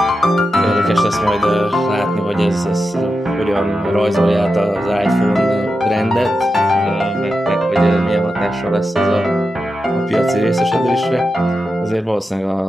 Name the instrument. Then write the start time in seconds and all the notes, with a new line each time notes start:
upright piano
Already playing: D2
0.09 C6
0.23 F3 D4 G4 D6
0.38 F6
0.53 G2 B3 E6
0.84 F3 D4 G4
0.98 D6
1.13 D2
1.27 B5
1.43 F3 D4 G4 D6
1.73 C3 F5 A5 C6
2.03 F3 C4 A4
2.33 F2
2.65 F3 C4 A4
2.94 C3 E4
3.25 D2 D3
3.56 E2 E3
3.84 G2 G3
4.14 F2 A3 D5
4.45 F3 C4 A4 E5
4.76 C2
5.05 B1 B2 F5
5.36 C3 E4 E5
5.66 G3 C4 A#4
5.81 G5
5.96 G2
6.11 A#5
6.25 G3 C4 A#4 A5
6.41 G5
6.55 G2 A5
6.70 G5
6.85 E3 C4 A#4
7.00 F5
7.15 C3
7.31 E5
7.46 E3 C4 A#4 D5
7.61 C5
7.76 F2 A3 F5
8.05 F3 C4 A4
8.35 C2
8.66 F3 C4 A4
8.96 G2 B3 D5
9.25 F3 B3 G4 E5
9.55 D2
9.84 F3 B3 G4 F5
10.13 C3 E5
10.28 F5
10.43 F3 C4 A4
10.58 G5
10.72 C3 E4 A5
10.88 G5
11.03 E3 C4 G4 E5
11.19 G5
11.35 F2 A3 F5
11.65 F3 C4 A4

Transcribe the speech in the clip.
Érdekes lesz majd látni, hogy ez, ez hogyan rajzolja át az iPhone brandet, meg, meg hogy milyen hatással lesz ez a, a piaci részesedésre. Ezért valószínűleg